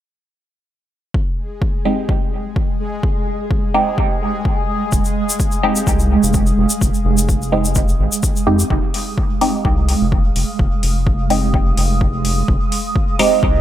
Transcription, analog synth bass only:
4.92 F1
5.87 C2
6.23 F1
6.58 F1
6.81 F1
7.05 F1
8.00 G#1
8.47 F2
8.70 F1
9.65 C2
10.01 F1
10.36 F1
10.59 F1
10.83 F1
11.77 F1
12.48 F1
13.43 C2

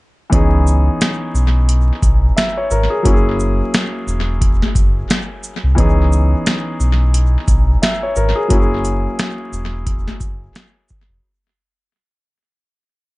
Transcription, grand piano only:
0.30 E3 B3 C#4 D#4
0.35 G#4
2.36 E5
2.57 C#5
2.71 A#4
2.90 G#4
3.02 F#3 A#3 C#4 E4
3.07 F#4
3.14 G#4
5.75 E3 B3 C#4 D#4
5.80 G#4
7.82 E5
8.03 C#5
8.17 A#4
8.35 G#4
8.48 F#3 A#3 C#4 E4
8.53 F#4
8.60 G#4

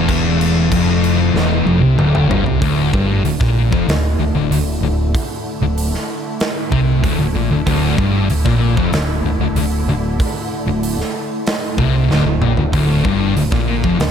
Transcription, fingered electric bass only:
Already playing: E1
0.72 F1
1.34 E1
1.66 F1
1.81 C2
1.98 D1
2.29 G1
2.45 C2
2.62 D1
2.93 G1
3.24 D1
3.41 A#1
3.72 F1
3.88 D1
4.19 D1
4.35 D1
4.52 D1
4.83 D1
5.62 D1
6.72 C2
7.04 D1
7.19 D1
7.35 A#1
7.50 D1
7.66 D1
7.98 G1
8.30 D1
8.46 A#1
8.77 F1
8.93 D1
9.24 D1
9.39 D1
9.55 D1
9.87 D1
10.67 D1
11.78 C2
12.10 D1
12.25 D1
12.42 A#1
12.57 D1
12.73 D1
13.05 G1
13.37 D1
13.52 A#1
13.84 F1
14.00 D1

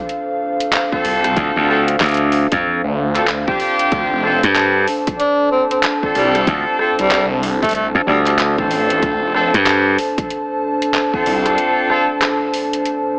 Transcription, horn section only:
0.92 C4 D4 F4 A4
1.68 C4 D4 F4 A4
3.16 C4 D4 F4 A4
3.48 C4 D4 F4 G4
4.24 C4 D4 F4 A4
6.03 C4 D4 F4 A4
6.79 C4 D4 F4 A4
8.58 C4 D4 F4 A4
9.34 C4 D4 F4 A4
11.13 C4 D4 F4 A4
11.90 C4 D4 F4 A4

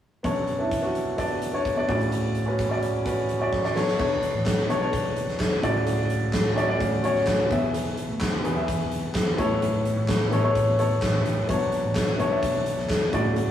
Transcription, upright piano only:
0.23 B1 F#2 B3 D4 C#5
0.58 B3 D4 E4
0.81 B3 D4 F#4
1.17 B3 D4 D5
1.52 B3 D4 C#5
1.76 B3 D4 D5
1.87 D2 A2 C#3 F#4 D5
2.46 C#4 F#4 B4
2.69 C#4 F#4 D5
3.05 C#4 F#4 B4
3.40 C#4 F#4 D5
3.63 C#4 F#4 D5
3.75 B3 D4 C#5
3.98 B3 D4 C#5
4.68 B3 D4 C#5
4.80 B3 D4 C#5
5.62 A2 C#3 F#4 D5
6.56 C#4 F#4 D5
6.68 C#4 F#4 D5
7.03 C#4 F#4 C#5
7.50 B2 B3 G#4 E5
8.43 B3 G#4 B4
8.55 B3 G#4 E5
9.37 A2 E3 B3 A4 C#5
10.31 B3 A4 C#5
10.43 B3 A4 C#5
10.78 B3 A4 C#5
11.48 B2 F#3 B3 D4 C#5
12.18 B3 D4 C#5
12.30 B3 D4 E5
13.12 A2 C#3 F#4 D5

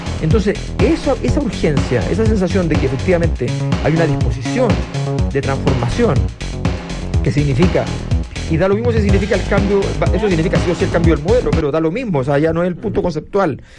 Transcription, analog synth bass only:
0.06 E1
0.18 E1
0.31 E2
0.55 E1
0.67 E1
0.80 E2
1.04 E1
1.16 E1
1.28 F#2
1.53 F#1
1.65 F#1
1.77 F#2
2.01 F#1
2.14 F#1
2.26 F#2
2.50 F#1
2.62 F#1
2.75 F#2
2.99 F#1
3.11 F#1
3.23 C#2
3.48 C#3
3.60 C#3
3.72 C#2
3.96 C#3
4.09 C#3
4.21 C#2
4.45 C#3
4.57 C#3
4.70 C#2
4.94 C#3
5.06 C#3
5.18 F#2
5.43 F#1
5.55 F#1
5.67 F#2
5.92 F#1
6.04 F#1
6.16 F#2
6.41 F#1
6.53 F#1
6.65 F#2
6.89 F#1
7.02 F#1
7.14 E2
7.38 E1
7.51 E1
7.63 E2
7.87 E1
7.99 E1
8.11 E2
8.36 E1
8.48 E1
9.09 G#2
9.33 G#1
9.46 G#1
9.58 G#2
9.82 G#1
9.94 G#1
10.06 G#2
10.31 G#1
10.43 G#1
10.55 G#2
10.79 G#1
10.92 G#1
11.04 D#2
11.28 D#1
11.40 D#1
11.53 D#2

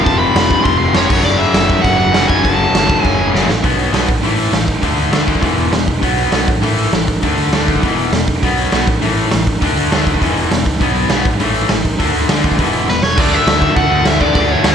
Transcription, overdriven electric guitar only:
0.04 A5
0.19 B5
0.64 C6
0.78 C6
0.95 C#5
1.24 D5
1.38 E5
1.81 F#5
1.97 F#5
2.28 G#5
2.43 A5
3.01 G#5
12.90 B4
13.03 C#5
13.19 D5
13.33 E5
13.76 F#5
13.91 F#5
14.07 E5
14.21 D5
14.35 D5
14.51 C#5
14.66 B4

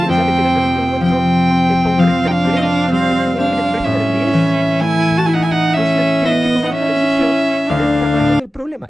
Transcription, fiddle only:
0.10 G5
1.03 G5
1.99 F5
2.27 G5
2.31 F5
2.57 D#5
2.61 F5
2.92 F5
3.39 F5
3.84 E5
4.80 G#5
5.18 A5
5.26 G#5
5.34 F#5
5.43 G#5
5.51 F#5
5.73 E5
6.25 D#5
6.65 F#5
6.72 E5
7.69 F5

